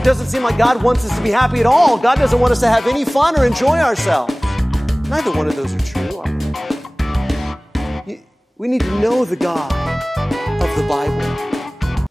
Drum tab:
CC |----------------|----------------|----------------|x---------x-----|
HH |xxxx-xoxxxxx--xx|xxxx-xoxxxxx-xxx|xxxx-xxxxxxx-xxx|----------------|
SD |-o--o-oo--o-o---|-o--o--o--o-o--o|-o--o-oo--o-o---|o--o------o-o-oo|
BD |o-----o-------oo|o-----o------ooo|o-----o-------oo|o--o------o-----|

CC |----------------|
HH |xxxx-xxxxxxx-xxx|
SD |-o--o-oo--o-o---|
BD |o-----o-------oo|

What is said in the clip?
doesn't seem like God wants us to be happy at all. God doesn't want us to have any fun or enjoy ourselves. Neither one of those are true, are they? We need to know the God of the Bible.